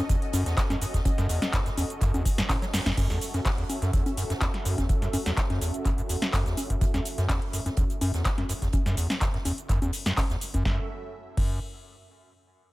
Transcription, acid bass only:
0.09 0.16 E2 medium
0.33 0.44 F#2 loud
0.46 0.55 E2 medium
0.70 0.76 F#2 medium
0.82 0.86 F#2 medium
0.94 1.00 E2 medium
1.18 1.28 F#2 loud
1.30 1.40 E2 medium
1.54 1.61 F#2 medium
1.66 1.70 F#2 medium
1.77 1.84 E2 medium
2.02 2.12 F#2 loud
2.14 2.24 E2 medium
2.38 2.42 F#2 loud
2.50 2.56 A2 medium
2.62 2.66 F#3 loud
2.74 2.80 F#2 medium
2.86 2.92 F#2 loud
2.97 3.08 F#2 loud
3.10 3.19 E2 medium
3.34 3.40 F#2 medium
3.45 3.50 F#2 medium
3.58 3.64 E2 medium
3.82 3.92 F#2 loud
3.94 4.04 E2 medium
4.17 4.24 F#2 medium
4.30 4.34 F#2 medium
4.42 4.49 E2 medium
4.66 4.76 F#2 loud
4.78 4.88 E2 medium
5.02 5.08 F#2 medium
5.13 5.18 F#2 medium
5.26 5.32 E2 medium
5.50 5.59 F#2 loud
5.61 5.72 E2 medium
5.86 5.92 F#2 medium
5.98 6.02 F#2 medium
6.10 6.16 E2 medium
6.34 6.44 F#2 loud
6.46 6.56 E2 medium
6.70 6.76 F#2 medium
6.81 6.86 F#2 medium
6.94 7.00 E2 medium
7.18 7.27 F#2 loud
7.29 7.40 E2 medium
7.53 7.60 F#2 medium
7.66 7.70 F#2 medium
7.77 7.84 E2 medium
8.01 8.12 F#2 loud
8.14 8.23 E2 medium
8.38 8.44 F#2 medium
8.49 8.54 F#2 medium
8.62 8.68 E2 medium
8.86 8.95 F#2 loud
8.98 9.08 E2 medium
9.21 9.28 F#2 medium
9.34 9.38 F#2 medium
9.45 9.52 E2 medium
9.69 9.80 F#2 loud
9.82 9.92 E2 medium
10.06 10.12 F#2 medium
10.17 10.22 F#2 medium
10.30 10.36 E2 medium
10.54 10.63 F#2 loud
10.65 10.79 F#2 medium
11.37 11.60 F#2 loud

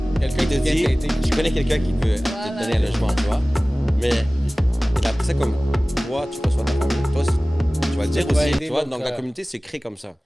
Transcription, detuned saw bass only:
0.00 0.75 F1 medium
0.86 1.54 D#1 medium
1.56 2.04 F1 medium
2.02 2.24 A#1 loud
2.72 3.41 A#1 medium
3.42 4.47 C#2 medium
4.58 5.27 A#1 medium
5.28 5.76 C#2 medium
5.74 5.96 F1 loud
6.44 7.12 C#2 medium
7.14 8.20 D#2 medium
8.29 8.59 C#2 loud

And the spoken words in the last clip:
Quelqu'un qui te dit, t'aider, qui... je connais quelqu'un qui peut te donner un logement, ça. tu vois. Mais et après ça, comme toi, tu reçois de la famille, toi Tu, vas le dire aussi. Tu vois, donc la euh, communauté, c'est créé comme ça.